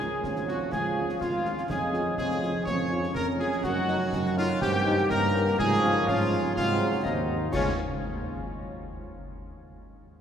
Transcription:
0.00 0.16 C#2 medium
0.00 1.66 F3 medium
0.00 0.20 C#4 medium
0.00 1.66 C#4 medium
0.00 0.43 G#4 medium
0.00 0.44 G#4 loud
0.00 0.44 G#5 loud
0.00 snare medium
0.24 0.65 G#1 medium
0.24 0.73 C#4 medium
0.24 concert bass drum medium
0.24 snare medium
0.36 snare medium
0.48 0.57 G#3 medium
0.48 0.57 C#4 medium
0.48 0.57 F4 medium
0.48 0.71 F#4 loud
0.48 0.73 F#4 medium
0.48 0.54 F#5 medium
0.48 snare medium
0.71 1.13 C#2 medium
0.71 1.68 F4 medium
0.71 1.21 G#4 loud
0.71 1.18 G#4 medium
0.71 1.22 G#5 loud
0.71 concert bass drum medium
0.71 snare medium
0.96 1.05 G#3 medium
0.96 1.05 C#4 medium
0.96 1.05 F4 medium
1.09 snare medium
1.20 1.57 G#1 medium
1.20 1.66 F4 loud
1.20 1.67 F4 medium
1.20 1.68 F5 medium
1.20 concert bass drum medium
1.20 snare medium
1.45 1.53 G#3 medium
1.45 1.54 C#4 medium
1.45 1.54 F4 medium
1.45 snare medium
1.58 snare medium
1.69 2.10 F2 medium
1.69 3.60 F3 medium
1.69 3.60 C#4 medium
1.69 2.67 D#4 medium
1.69 2.15 G#4 loud
1.69 2.17 G#4 medium
1.69 2.14 G#5 loud
1.69 concert bass drum medium
1.69 snare medium
1.69 crash soft
1.93 2.02 G#3 medium
1.93 2.02 C#4 medium
1.93 2.02 F4 medium
1.93 snare medium
2.17 2.59 F2 medium
2.17 2.63 G#4 loud
2.17 2.63 G#5 medium
2.17 concert bass drum medium
2.17 snare medium
2.31 snare medium
2.42 2.51 G#3 medium
2.42 2.50 C#4 medium
2.42 2.51 F4 medium
2.42 snare medium
2.65 3.07 F2 loud
2.65 4.61 C#4 loud
2.65 3.11 C#5 loud
2.65 3.16 C#5 loud
2.65 3.11 C#6 loud
2.65 concert bass drum loud
2.65 snare medium
2.91 3.00 G#3 medium
2.91 3.00 C#4 medium
2.91 3.00 F4 medium
3.03 snare medium
3.14 3.56 F2 loud
3.14 3.26 A#4 loud
3.14 3.27 A#4 loud
3.14 3.20 A#5 loud
3.14 concert bass drum medium
3.14 snare medium
3.39 3.48 G#3 medium
3.39 3.48 C#4 medium
3.39 3.48 F4 medium
3.39 3.62 G#4 loud
3.39 3.51 G#4 medium
3.39 3.62 G#5 medium
3.39 snare medium
3.52 snare medium
3.63 4.05 F#2 loud
3.63 5.54 D#3 medium
3.63 5.55 C#4 medium
3.63 4.37 F#4 loud
3.63 4.33 F#4 loud
3.63 4.12 F#5 loud
3.63 concert bass drum medium
3.63 snare medium
3.63 crash soft
3.87 3.97 A3 medium
3.87 3.96 C#4 medium
3.87 3.96 D#4 medium
3.87 snare medium
4.13 4.54 F#2 loud
4.13 concert bass drum medium
4.13 snare medium
4.26 snare medium
4.36 4.45 A3 medium
4.36 4.45 C#4 medium
4.36 4.45 D#4 medium
4.36 4.60 F4 loud
4.36 4.48 F4 loud
4.36 4.42 F5 loud
4.36 snare medium
4.61 5.02 G2 loud
4.61 5.07 C4 loud
4.61 5.07 G4 loud
4.61 5.06 G5 loud
4.61 concert bass drum loud
4.61 snare medium
4.86 4.95 A#3 medium
4.86 4.95 C#4 loud
4.86 4.95 D#4 loud
4.98 snare medium
5.10 5.51 G2 loud
5.10 5.62 A#3 loud
5.10 5.55 A#4 loud
5.10 5.59 A#4 loud
5.10 5.60 A#5 loud
5.10 concert bass drum medium
5.10 snare medium
5.35 5.44 A#3 medium
5.35 5.44 C#4 medium
5.35 5.43 D#4 medium
5.35 snare medium
5.47 snare medium
5.59 5.99 G#2 loud
5.59 6.52 F3 loud
5.59 6.52 C#4 loud
5.59 6.08 F4 loud
5.59 6.04 G#4 loud
5.59 6.06 G#5 loud
5.59 concert bass drum loud
5.59 snare medium
5.59 crash soft
5.84 5.92 G#3 loud
5.84 5.92 C#4 loud
5.84 5.92 F4 loud
5.84 snare medium
6.06 6.48 G#2 loud
6.06 6.59 C#4 loud
6.06 6.55 F4 loud
6.06 6.54 F4 loud
6.06 6.52 F5 loud
6.06 concert bass drum medium
6.06 snare medium
6.20 snare medium
6.31 6.40 G#3 medium
6.31 6.40 C#4 medium
6.31 6.41 F4 medium
6.31 snare medium
6.55 6.97 G#2 loud
6.55 7.29 F#3 loud
6.55 7.08 G#3 medium
6.55 7.29 C4 loud
6.55 7.01 F4 loud
6.55 7.05 F5 loud
6.55 concert bass drum loud
6.55 snare medium
6.80 6.89 F#3 medium
6.80 6.89 C4 medium
6.80 6.89 D#4 medium
7.03 7.46 D#2 loud
7.03 7.30 C4 medium
7.03 7.53 D#4 loud
7.03 7.50 D#4 medium
7.03 7.51 D#5 medium
7.03 concert bass drum medium
7.03 snare medium
7.29 7.38 F#3 medium
7.29 7.37 C4 medium
7.29 7.38 D#4 medium
7.51 7.74 C#2 loud
7.51 7.74 F3 medium
7.51 7.73 G#3 medium
7.51 7.73 C#4 loud
7.51 7.74 C#4 medium
7.51 7.74 C#4 loud
7.51 7.73 F4 medium
7.51 7.73 C#5 loud
7.51 7.79 C#6 loud
7.51 concert bass drum loud
7.51 snare loud
7.51 crash medium

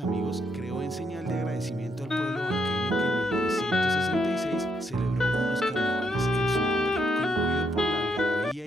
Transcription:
0.03 1.26 F#2 soft
0.03 0.70 F#3 soft
0.03 1.28 A3 soft
0.07 1.28 E4 soft
0.07 1.29 G#4 soft
0.71 1.25 F#3 soft
0.71 1.27 G#3 soft
0.71 1.26 C#4 soft
0.71 1.28 F#4 soft
1.25 2.48 B2 soft
1.25 2.49 F#3 soft
1.25 2.49 C#4 soft
1.25 2.50 D#4 soft
1.30 2.51 A#4 medium
2.10 2.37 D#4 medium
2.36 2.52 F#4 medium
2.50 2.85 F#2 medium
2.50 2.91 G#4 loud
2.90 3.18 F#3 soft
2.90 3.18 G#3 medium
2.90 3.18 A3 soft
2.90 3.18 B3 soft
2.90 3.18 E4 medium
2.90 3.33 B4 medium
3.31 3.59 F#3 soft
3.31 3.59 G#3 soft
3.31 3.59 A3 soft
3.31 3.59 B3 soft
3.31 3.59 E4 medium
3.31 3.60 A4 medium
3.59 3.72 G#4 medium
3.71 4.07 F#2 medium
3.71 4.15 F#4 loud
4.12 4.40 F#3 soft
4.12 4.40 A#3 soft
4.12 4.40 E4 medium
4.12 4.80 E4 medium
4.52 4.80 F#3 soft
4.52 4.80 A#3 soft
4.52 4.80 E4 soft
4.93 5.28 B1 medium
5.20 5.58 B4 medium
5.33 5.61 A3 medium
5.33 5.61 B3 soft
5.33 5.62 C#4 soft
5.33 5.61 D4 medium
5.62 5.68 A4 medium
5.74 6.02 A3 soft
5.74 6.02 B3 soft
5.74 6.02 C#4 soft
5.74 6.02 D4 soft
5.74 5.99 F#4 medium
6.02 6.99 G4 medium
6.15 6.50 B1 medium
6.55 6.83 A3 medium
6.55 6.83 B3 soft
6.55 6.83 D#4 soft
6.55 6.83 G4 medium
6.95 7.23 A3 soft
6.95 7.24 B3 soft
6.95 7.24 D#4 soft
6.95 7.25 D#4 medium
6.95 7.24 G4 soft
7.24 7.63 F#4 medium
7.36 7.71 E2 medium
7.36 7.71 G#3 medium
7.75 8.04 G#3 medium
7.75 8.04 D#4 soft
7.75 8.04 E4 soft
7.75 8.04 F#4 medium
7.75 8.15 G#4 medium
8.17 8.45 G#3 medium
8.17 8.45 D#4 soft
8.17 8.45 E4 soft
8.17 8.45 F#4 medium
8.17 8.46 B4 medium
8.44 8.52 D5 loud

